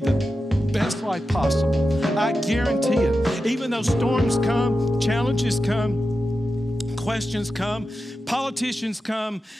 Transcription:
0.00 1.36 A#2 medium
0.00 1.38 A#3 medium
0.00 0.95 C#4 medium
0.00 1.40 C#4 medium
0.00 1.41 G#4 medium
0.00 0.95 C#5 medium
0.07 0.18 G#1 medium
0.07 kick medium
0.07 closed hi-hat medium
0.20 closed hi-hat loud
0.51 0.77 G#1 medium
0.51 kick loud
0.51 closed hi-hat medium
0.68 closed hi-hat soft
0.81 snare loud
0.81 clap loud
0.81 closed hi-hat medium
0.99 closed hi-hat soft
1.13 closed hi-hat medium
1.30 1.41 C#2 medium
1.30 kick medium
1.30 closed hi-hat medium
1.39 3.82 D#3 medium
1.39 3.83 A#3 medium
1.43 1.95 D#2 loud
1.43 2.01 C#4 medium
1.43 3.85 C#4 medium
1.43 2.01 C#5 medium
1.43 closed hi-hat medium
1.48 1.53 G4 medium
1.55 3.90 G#4 medium
1.73 closed hi-hat medium
1.91 closed hi-hat medium
2.04 2.20 D#4 medium
2.04 2.20 D#5 medium
2.04 snare loud
2.04 clap loud
2.04 closed hi-hat loud
2.22 2.34 F4 medium
2.22 2.33 F5 medium
2.22 closed hi-hat soft
2.35 2.63 D#4 medium
2.35 2.63 D#5 medium
2.35 closed hi-hat medium
2.52 2.63 C#2 medium
2.52 closed hi-hat soft
2.65 2.82 C#4 medium
2.65 2.81 C#5 medium
2.65 closed hi-hat medium
2.83 2.95 C4 medium
2.83 2.95 C5 medium
2.83 snare soft
2.96 3.22 C#2 medium
2.96 3.24 A#3 medium
2.96 3.24 A#4 medium
2.96 closed hi-hat medium
3.13 closed hi-hat soft
3.26 snare loud
3.26 clap loud
3.26 closed hi-hat medium
3.44 closed hi-hat soft
3.57 closed hi-hat medium
3.75 4.01 A#2 medium
3.75 closed hi-hat medium
3.85 4.07 A#1 medium
3.85 4.05 A#3 medium
3.85 4.07 A#3 medium
3.85 kick loud
3.85 snare medium
3.91 4.08 C#4 medium
3.98 4.12 G#4 medium
4.09 7.74 A#2 medium
4.15 7.79 A#1 medium
4.15 7.77 A#3 medium
4.15 5.68 A#3 medium
4.15 kick loud
4.15 snare medium
4.22 7.80 C#4 medium
4.28 7.84 G#4 medium

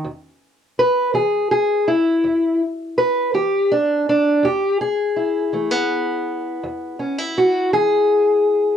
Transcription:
0.04 0.71 E2 medium
0.79 1.14 B4 loud
1.14 1.80 E3 medium
1.14 1.50 G#4 medium
1.51 1.88 G#4 medium
1.88 2.61 E4 medium
2.24 2.90 E2 medium
2.98 3.34 B4 medium
3.34 4.00 E3 medium
3.34 3.71 G4 medium
3.72 4.08 D4 medium
4.09 4.45 D4 medium
4.43 5.09 E2 medium
4.43 4.80 G4 medium
4.81 7.00 G#4 medium
5.16 6.99 E4 soft
5.53 6.19 E3 medium
5.53 5.71 A3 soft
5.71 8.77 B3 soft
6.63 7.29 E2 medium
6.99 7.18 C#4 soft
7.18 8.77 E4 soft
7.38 7.73 F#4 medium
7.73 8.38 E3 medium
7.73 8.77 G#4 loud

